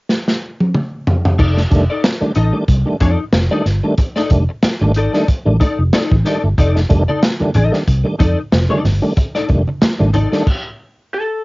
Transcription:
0.09 snare
0.28 snare
0.60 high tom
0.74 mid tom
1.07 floor tom
1.25 floor tom
1.39 F1 D#4 A4 D5, kick, crash
1.57 A3 D4, snare
1.70 F1 D#3 G3 A3 D4, muted clean electric guitar stroke, kick, closed hi-hat
1.90 D#4 A4 D5
2.04 snare, closed hi-hat
2.21 D#3 G3 A3 D4, muted fingered electric bass stroke, muted clean electric guitar stroke
2.35 A1 D#4 A4 D#5, closed hi-hat
2.52 D#3 G3 A3 D4, muted clean electric guitar stroke
2.68 C2, kick, closed hi-hat
2.85 D#3 G3 A3 D4, muted clean electric guitar stroke
3.00 F2 A3 D4 D#4 A4 D5, kick, closed hi-hat
3.19 muted clean electric guitar stroke
3.32 F1, muted clean electric guitar stroke, snare, closed hi-hat
3.51 D#3 G3 A3 D4 D#4 A4 D5
3.65 G1, snare, closed hi-hat
3.83 D#3 G3 A3 D4, muted clean electric guitar stroke
3.97 muted clean electric guitar stroke, kick, closed hi-hat
4.16 A3 D4 D#4 A4 D5, snare
4.30 F1 D#3 G3 A3 D4, kick, closed hi-hat
4.49 muted clean electric guitar stroke
4.62 muted clean electric guitar stroke, muted fingered electric bass stroke, snare, closed hi-hat
4.81 G#1 D#3 G3 A3 D4, muted clean electric guitar stroke
4.94 D#4 A4 D5, closed hi-hat
5.12 D#3 G3 A3 D4 D#4 A4 D5, snare
5.27 muted clean electric guitar stroke, muted fingered electric bass stroke, kick, closed hi-hat
5.45 A1 D#3 G3 A3 D4, muted clean electric guitar stroke
5.60 A3 D4 D#4 A4 D5, kick, closed hi-hat
5.79 F1, muted clean electric guitar stroke
5.93 D#4 A4 D5, muted fingered electric bass stroke, snare, closed hi-hat
6.12 A1, muted clean electric guitar stroke, kick
6.25 D#3 G3 A3 D4 D#4 A4 D5, snare, closed hi-hat
6.43 G1 A3 D4, muted clean electric guitar stroke
6.58 F1 D#4 A4 D5, kick, closed hi-hat, muted conga
6.75 A3 D4, snare
6.89 F1 D#3 G3 A3 D4, muted clean electric guitar stroke, kick, closed hi-hat, muted conga, high conga
7.08 D#4 A4 D5, high conga
7.23 snare, closed hi-hat
7.40 D#3 G3 A3 D4, muted fingered electric bass stroke, muted clean electric guitar stroke, high conga
7.54 A1 D#4 A4 D#5, closed hi-hat, muted conga, high conga, low conga
7.72 D#3 G3 A3 D4, muted clean electric guitar stroke, snare
7.88 C2, kick, closed hi-hat, muted conga
8.04 D#3 G3 A3 D4, muted clean electric guitar stroke
8.19 F2 A3 D4 D#4 A4 D5, kick, closed hi-hat, muted conga, high conga
8.39 muted clean electric guitar stroke
8.52 F1, muted clean electric guitar stroke, snare, closed hi-hat
8.69 D#3 G3 A3 D4 D#4 A4 D5, high conga
8.84 G1, muted clean electric guitar stroke, snare, open hi-hat, muted conga, low conga
9.02 D#3 G3 A3 D4, muted clean electric guitar stroke
9.17 muted clean electric guitar stroke, kick, closed hi-hat, muted conga
9.35 A3 D4 D#4 A4 D5, snare
9.48 F1 D#3 G3 A3 D4, muted clean electric guitar stroke, kick, closed hi-hat, high conga
9.67 muted clean electric guitar stroke, high conga
9.82 muted clean electric guitar stroke, muted fingered electric bass stroke, snare, closed hi-hat, muted conga
9.99 G#1 D#3 G3 A3 D4, muted clean electric guitar stroke, high conga
10.14 D#4 A4 D5, closed hi-hat, high conga, low conga
10.32 D#3 G3 A3 D4 D#4 A4 D5, snare
10.47 kick, crash
11.14 A4

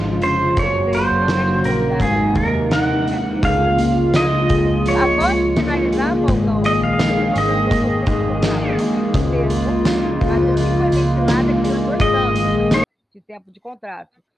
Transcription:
Already playing: G#1 C#3 F3 G#3 C#4 F4 G#4
0.21 F1 C#4 C5, closed hi-hat
0.57 F#1 F#2 F#3 A#3 F#4 C#5, kick, closed hi-hat
0.93 F#4 C5, closed hi-hat
1.11 F#1
1.28 A#4, snare, closed hi-hat
1.64 A#1 C#4 A#4, closed hi-hat
2.00 G#1 C3 G#3 D#4 G#4, kick, closed hi-hat
2.35 D#2 C4 A#4, kick, closed hi-hat
2.71 D#4 F#5, snare, closed hi-hat
3.07 C4, closed hi-hat
3.42 C#2 C#3 G#3 A#3 F4 G#4 F5, kick, closed hi-hat
3.78 A#3, closed hi-hat
4.14 F4 D#5, snare, closed hi-hat, tambourine
4.49 C#2 G#4, kick, closed hi-hat
4.86 F3 C#5, closed hi-hat
5.20 C#2 F4, closed hi-hat
5.56 A#3, snare, closed hi-hat, tambourine
5.93 G#4, closed hi-hat
6.28 G#1 D#3 G#3 G#4, kick, closed hi-hat
6.64 A#3 D#5, closed hi-hat
6.82 A#1 F5
6.99 D#4, snare, closed hi-hat, tambourine
7.35 G#1 G#4 D#5, closed hi-hat
7.71 A#3, kick, closed hi-hat
8.06 G#1 D#4, kick, closed hi-hat
8.42 A#3, snare, closed hi-hat, tambourine
8.78 G#4, closed hi-hat
9.14 C#2 C#3 F4 G#4, kick, closed hi-hat
9.49 A#3, closed hi-hat
9.85 F4, snare, closed hi-hat, tambourine
10.21 C#2 G#4, kick, closed hi-hat
10.57 F3, closed hi-hat
10.92 C#2 F4, closed hi-hat
11.28 A#3, snare, closed hi-hat, tambourine
11.64 G#4, closed hi-hat
12.00 G#1 D#3 G#3 G#4 D#5, kick, closed hi-hat
12.36 A#3, closed hi-hat
12.54 A#1
12.71 D#4 C#5, snare, closed hi-hat, tambourine

